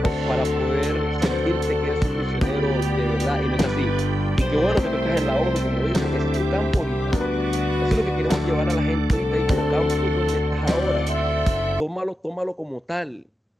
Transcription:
Already playing: C4 F#4 A4
0.03 D2 D3 C4 D4 F#4 A4 D5 F#5 C6, kick, crash
0.45 closed hi-hat
0.83 closed hi-hat
1.22 C4 D4 F#4 A4 B4, snare, closed hi-hat
1.30 C5
1.62 closed hi-hat
2.02 C2, kick, closed hi-hat
2.41 D2 D3 B3 D4 F4 G4 G5 B5, kick, closed hi-hat
2.82 closed hi-hat
3.20 closed hi-hat
3.58 G1 G2 B3 D4 F4 G4 B4, snare, closed hi-hat
3.99 closed hi-hat
4.38 B1 E4 A4 C5, kick, closed hi-hat
4.76 C2 C3 A3 C4 D4 G4 A4 E5 G5 C6, kick, closed hi-hat
4.84 E4
5.17 closed hi-hat
5.56 closed hi-hat
5.94 D2 D3 C4 D4 E4 F#4 C5 D6, snare, closed hi-hat
5.99 G4 A4
6.34 C4 E4, closed hi-hat
6.38 G4
6.73 C2, kick, closed hi-hat
7.12 D2 D3 G3 B3 D4 A#4 B4 D5, kick, closed hi-hat
7.16 B3 D4 F#4
7.21 B4
7.53 closed hi-hat
7.91 kick, snare, closed hi-hat
8.29 D2 D3 A3 D4 F#4 A4 D5 F#5, snare, closed hi-hat
8.70 closed hi-hat
9.10 C2 C4 F#4 A4, kick, closed hi-hat
9.49 D2 D3 C4 D4 F#4 G4 C6, kick, closed hi-hat
9.58 A4
9.90 closed hi-hat
10.29 closed hi-hat
10.67 C4 D4 E4 C5 D5, snare, closed hi-hat
10.74 F#4
11.07 A4 C5 E5, closed hi-hat
11.46 F#1, kick, closed hi-hat

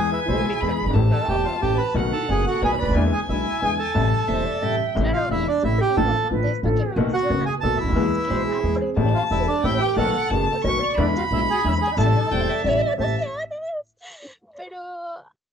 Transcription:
Already playing: G#5
0.11 E4 B4 E5
0.28 B1 B2 E3 G#3 B3 E4 G#4 C5 E5
0.45 G#4
0.61 E2 E3 G#3 B3 G#4 B5
0.81 F#1
0.86 G1
0.91 G#1 A1 E3 A5
0.95 A2 A3 C4 G4
1.12 A4 A5
1.28 E1 E2 E3 A3 C4 G4 G5
1.45 F4 F5
1.61 A1 A2 E3 A3 C4 G4 G5
1.77 B4 B5
1.94 B1 B2 D#3 A3 B3 F#4 F#5
2.13 A4 A5
2.28 F#1 F#2 D#3 A3 B3 F#4 G#4 G#5
2.46 F#4 A4 F#5
2.61 B1 B2 D#3 A3 B3 F#4 G#4 B4 G#5 B5
2.79 C#2 B4 D5 B5
2.86 D2
2.91 D#2
2.95 E2 D3 E3 G#3 B3 E4 G#5
3.12 G#4 G#5
3.29 B1 B2 D3 G#3 B3 E4 E5
3.61 E2 D3 E3 G#3 B3 E4 G#4 G#5
3.79 A4 A5
3.94 A1 A2 C3 G3 A3 E4 A5
4.28 E1 E2 C3 G3 A3 E4 C5 E5
4.46 D5
4.62 A1 A2 C3 G3 A3 E4 E5 G5
4.95 A1 A2 C3 E3 A3 E4
5.13 F4 F5
5.29 E1 E2 C3 E3 A3 E4 E5
5.48 D4 D5
5.63 A1 A2 C3 E3 A3 E4 E5
5.81 G4 G5
5.97 A1 A2 D3 F3 A3 F4 A4 A5
6.31 A1 A2 D3 F3 A3 F4 B4
6.63 A1 A2 D3 F3 A3 F4 A4
6.96 B1 B2 D#3 A3 B3 F#4
7.13 F#4 F#5
7.29 F#1 F#2 D#3 A3 B3 F#4
7.46 G#4 G#5
7.61 B1 B2 D#3 A3 B3 F#4 A4 A5
7.77 E4 E5
7.83 C#2
7.88 D2 D#2
7.92 D#2 E2 E3 G#3 B3 G#4
7.96 E2
8.13 B4
8.30 B1 B2 E3 G#3 B3 G#4 C5
8.46 G#4
8.63 E2 E3 G#3 B3 G#4
8.96 A1 A2 E3 A3 C4 G4 A5
9.14 F4 F5
9.31 E1 E2 E3 A3 C4 E4 G4 E5
9.48 D4 D5
9.64 A1 A2 E3 A3 C4 E4 G4 E5 G5
9.80 G4 G5
9.97 B1 B2 D#3 A3 B3 F#4 A4 F#5 A5
10.30 F#1 F#2 D#3 A3 B3 F#4 G#4 A5
10.48 A4
10.64 B1 B2 D#3 A3 B3 F#4 B4 C#6
10.81 D5
10.98 E2 D3 E3 G#3 B3 E4 B5
11.16 F4 F5
11.31 B1 B2 D3 G#3 B3 E4 E5
11.50 G#4 G#5
11.64 E2 D3 E3 G#3 B3 E4 E5
11.81 G#4 G#5
11.97 A1 A2 C3 G3 A3 E4 A4 A5
12.31 E1 E2 C3 G3 A3 E4 C5 G5
12.49 D5 E5
12.64 A1 A2 C3 G3 A3 E4 E5
12.98 A1 A3 C4 G4 E5 A5

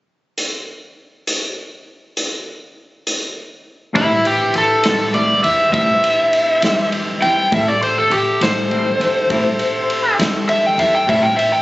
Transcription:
0.38 closed hi-hat
1.27 closed hi-hat
2.17 closed hi-hat
3.07 closed hi-hat
3.93 A1 A2 G3 C4 E4 G4 B4 C5, kick, ride
4.25 G4, ride
4.54 A1, ride
4.58 A4
4.83 A1 G3 C4 E4, snare, ride
5.13 A2 G3 C4 E4 D5, ride
5.44 E2 E5, ride
5.72 A1 A2 G3 C4 E4 E5, kick, ride
6.04 ride
6.33 ride
6.61 E2 G3 C4 E4, snare, ride
6.92 ride
7.20 E2 G3 C4 E4 G5, ride
7.52 A1 A2 G3 C4 E4 G4 A4 C5 E5, kick, ride
7.68 D5
7.82 C5, ride
7.98 A4
8.10 A1 G4, ride
8.41 A1 G3 C4 E4 C5, snare, ride
8.70 A2 G3 C4 E4, ride
9.00 E2, ride
9.30 A1 A2 G3 C4 E4, kick, ride
9.59 ride
9.90 ride
10.19 E2 G3 C4 E4, snare, ride
10.49 E5, ride
10.66 G5
10.78 E2 G3 C4 E4 E5, ride
10.95 G5
11.07 A1 A2 G3 C4 E4 C5 C#5 E5 F5 G#5, kick, ride
11.22 G5
11.36 B4 C5 E5 G5, ride
11.52 G5

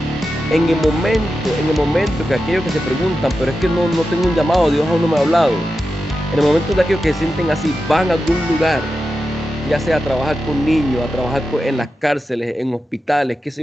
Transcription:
Already playing: D1 D2 A2 D3 A3
0.22 D1 D2 A2 D3 F#4, snare, open hi-hat
0.52 D1 D2 A2 D3 A3
0.83 D1 D2 A2 D3, kick, open hi-hat
1.14 D1 D2 A2 D3, kick
1.45 D1 D2 A2 D3, snare, open hi-hat
1.76 D1 D2 A2 D3 A3, kick
2.06 D1 D2 A2 D3, kick, open hi-hat
2.37 D1 D2 A2 D3
2.68 D1 D2 A2 D3 F#4, snare, open hi-hat
2.99 G#1 D2 A2 D3 A3
3.31 A1 A2 E3 A3, kick, open hi-hat
3.61 A1 A2 E3 A3 C#4, kick
3.92 A1 A2 E3 A3, snare, open hi-hat
4.23 A1 A2 E3 A3 E4, kick
4.54 A1 A2 E3 A3, kick, open hi-hat
4.85 A1 A2 E3 A3 C#4
5.16 A1 A2 E3 A3 A4, snare, open hi-hat
5.47 A1 A2 E3 A3 E4
5.78 G1 G2 D3 G3, kick, open hi-hat
6.10 G1 G2 D3 G3 B3, kick
6.41 G1 G2 D3 G3, snare, open hi-hat
6.72 G1 G2 D3 G3 D4, kick
7.03 G1 G2 D3 G3, kick, open hi-hat
7.34 G1 G2 D3 G3 B3
7.65 G1 G2 D3 G3 G4, snare, open hi-hat
7.96 G1 G2 D3 G3 D4
8.26 D1 D2 A2 D3 A3, kick, crash
8.30 F#4

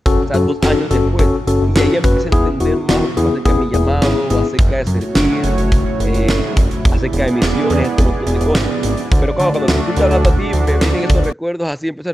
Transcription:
0.06 F#1 C#4 F#4 A4, kick, closed hi-hat
0.34 F#2 C#4 F#4 A4, closed hi-hat
0.62 F#1 C#4 F#4 A4, snare, closed hi-hat
0.91 F#1 C#4 F#4 A4, closed hi-hat
1.05 F#1
1.19 F#1 C#4 F#4 A4, kick, closed hi-hat
1.47 F#1 C#4 F#4 A4, closed hi-hat
1.62 F#1
1.76 F#1 C#4 F#4 A4, snare, closed hi-hat
2.04 F#1 C#4 F#4 B4, kick, closed hi-hat
2.32 E1 B3 E4 G#4, kick, closed hi-hat
2.60 E1 B3 E4 F#4, closed hi-hat
2.89 E1 B3 E4 F#4, snare, closed hi-hat
3.17 E2 B3 E4 G#4, closed hi-hat
3.45 E1 B3 E4 G#4, kick, closed hi-hat
3.74 E1 B3 E4 G#4, closed hi-hat
3.88 E1
4.02 G#1 B3 E4 G#4, snare, closed hi-hat
4.30 G#1 B3 E4 G#4, closed hi-hat
4.59 F#1 A3 E4 F#4 C#5, kick, closed hi-hat
4.87 F#2, closed hi-hat
5.01 closed hi-hat
5.15 F#1, snare, closed hi-hat
5.44 F#1, closed hi-hat
5.58 F#1, closed hi-hat
5.72 F#1, kick, closed hi-hat
6.00 F#1, closed hi-hat
6.14 F#1, closed hi-hat
6.28 F#1, snare, closed hi-hat
6.57 F#1, kick, closed hi-hat
6.71 closed hi-hat
6.85 E1 B3 G#4 D5, kick, closed hi-hat
7.13 E1, closed hi-hat
7.28 closed hi-hat
7.42 E1, snare, closed hi-hat
7.70 E2, closed hi-hat
7.84 closed hi-hat
7.98 E1, kick, closed hi-hat
8.27 E1, closed hi-hat
8.41 E1, closed hi-hat
8.55 G#1, snare, closed hi-hat
8.83 G#1, closed hi-hat
8.97 closed hi-hat
9.11 D2 A3 D4 F#4, kick, closed hi-hat
9.40 D3, closed hi-hat
9.54 closed hi-hat
9.68 D2, snare, closed hi-hat
9.96 D2, closed hi-hat
10.11 D2, closed hi-hat
10.25 D2, kick, closed hi-hat
10.53 D2, closed hi-hat
10.67 D2, closed hi-hat
10.81 D2, snare, closed hi-hat
11.10 D2, kick, closed hi-hat
11.24 closed hi-hat

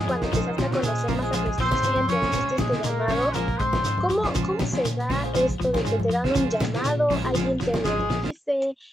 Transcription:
Already playing: G#3 G#4
0.08 F2 F3, muted clean electric guitar stroke, closed hi-hat
0.20 C#4 D#4 F4 G#4 C5, kick, snare, closed hi-hat
0.24 D#3 C#4
0.32 A#1 F3 G#3 C#4 F4 C5, kick, snare, closed hi-hat, low conga, shekere
0.47 C#4 F4 C5
0.57 A#2 C#3 F3 F4, muted clean electric guitar stroke, kick, snare, closed hi-hat, high conga, shekere
0.70 F#3 C#4 F4 F#4 G#4 C5, muted clean electric guitar stroke, snare, closed hi-hat
0.83 A#2 D#3 G#3 G#4, muted clean electric guitar stroke, closed hi-hat, shekere
0.98 closed hi-hat
1.08 A#1 C#3 G#3 A#3 C#4 F4 A#4 C5, open hi-hat, high conga, low conga, shekere
1.21 G#3 C#4 F4 G#4 C5, muted clean electric guitar stroke, closed hi-hat
1.33 F3 G#3 C#4 F4 C5, closed hi-hat, high conga, shekere
1.46 muted clean electric guitar stroke, kick, closed hi-hat
1.58 A#1 F3 C4 C5, muted clean electric guitar stroke, kick, snare, closed hi-hat, shekere
1.71 C#4 F4 G#4 C5, kick, snare, closed hi-hat, high conga
1.82 G#2 D#3 G#3 C#4 F4 C5, closed hi-hat, shekere
1.96 muted clean electric guitar stroke, high conga, low conga
2.08 F2 F3 C#4 C#5, muted clean electric guitar stroke, snare, closed hi-hat, high conga, shekere
2.22 C#4 F4 G#4 C5, kick, snare, closed hi-hat
2.32 A#1 C#3 G#3 C#4 F4 C5, kick, closed hi-hat, low conga, shekere
2.47 C#4 F4 C5
2.58 A#2 C#3 G#4, muted clean electric guitar stroke, kick, snare, closed hi-hat, high conga, shekere
2.63 G#3
2.72 C#4 F4 G#4 D#5, muted clean electric guitar stroke, snare, closed hi-hat
2.83 A#2 D#3 A#3 A#4, muted clean electric guitar stroke, closed hi-hat, shekere
3.07 A#1 C#3 G#3 C#4 F4 C5 C#5, open hi-hat, high conga, low conga, shekere
3.12 C#4
3.22 C#4 F4 G#4 C5, muted clean electric guitar stroke, closed hi-hat
3.33 F3 G#3 A#3 C#4 A#4 C5, muted clean electric guitar stroke, closed hi-hat, shekere
3.48 muted clean electric guitar stroke, kick, closed hi-hat
3.57 A#1 G#3 C4 C5, muted clean electric guitar stroke, kick, closed hi-hat, shekere
3.73 C#4 F4 G#4 C5, kick, snare, closed hi-hat, high conga
3.84 G#2 D#3 G#3 C#4 F4 C5, closed hi-hat, shekere
3.98 muted clean electric guitar stroke, high conga
4.08 F2 F3, muted clean electric guitar stroke, closed hi-hat, high conga, shekere
4.23 C#4 F4 G#4 C5, kick, snare, closed hi-hat
4.34 A#1 F3 G#3 C#4 F4 C5, kick, closed hi-hat, low conga, shekere
4.48 C#4 F4 C5, muted fingered electric bass stroke
4.59 A#2 C#3, kick, snare, closed hi-hat, high conga, shekere
4.72 C#4 F4 G#4 C5, muted clean electric guitar stroke, snare, closed hi-hat, high conga
4.85 A#2 D#3, muted clean electric guitar stroke, closed hi-hat, shekere
5.00 closed hi-hat
5.08 A#1 C#3 G#3 C#4 F4 C5, open hi-hat, high conga, low conga, shekere
5.23 C#4 F4 G#4 C5, muted clean electric guitar stroke, closed hi-hat
5.35 F3 G#3 C#4 F4 C5, closed hi-hat, shekere
5.48 muted clean electric guitar stroke, kick, closed hi-hat
5.60 A#1 F3, muted clean electric guitar stroke, kick, closed hi-hat, shekere
5.73 C#4 F4 G#4 C5, kick, snare, closed hi-hat, high conga
5.85 G#2 D#3 G#3 C#4 F4 C5, closed hi-hat, shekere
5.99 muted clean electric guitar stroke, high conga
6.09 F2 F3, muted clean electric guitar stroke, closed hi-hat, shekere
6.24 C#4 F4 G#4 C5 C#5, kick, snare, closed hi-hat
6.35 A#1 F3 G#3 C#4 F4 C5, kick, closed hi-hat, low conga, shekere
6.49 C#4 C5, muted fingered electric bass stroke, snare
6.60 A#2 C#3, muted clean electric guitar stroke, snare, closed hi-hat, high conga, shekere
6.74 C#4 F4 G#4 C5, muted clean electric guitar stroke, snare, closed hi-hat
6.85 A#2 D#3, muted clean electric guitar stroke, closed hi-hat, shekere
7.10 A#1 C#3 G#3 C#4 F4 C5, open hi-hat, high conga, low conga, shekere
7.24 C#4 F4 G#4 A#4, muted clean electric guitar stroke, closed hi-hat
7.35 F3 G#3 C#4 F4 C5, snare, high conga, shekere
7.49 muted clean electric guitar stroke
7.60 F1 F3, muted clean electric guitar stroke, snare, shekere
7.73 C#4 F4 G#4 C5, snare, high conga
7.84 G#1 F3 G#3 C#4 G#4 C5, snare, shekere
7.98 muted clean electric guitar stroke, high conga
8.09 A#1 F3, muted clean electric guitar stroke, snare, shekere
8.23 C#4 F4 G#4 A#4 C5, snare

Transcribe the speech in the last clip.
cuando empezaste a conocer más a Jesús, tú ya entendiste este llamado, ¿Cómo, ¿Cómo se da esto de que te dan un llamado, alguien te lo dice,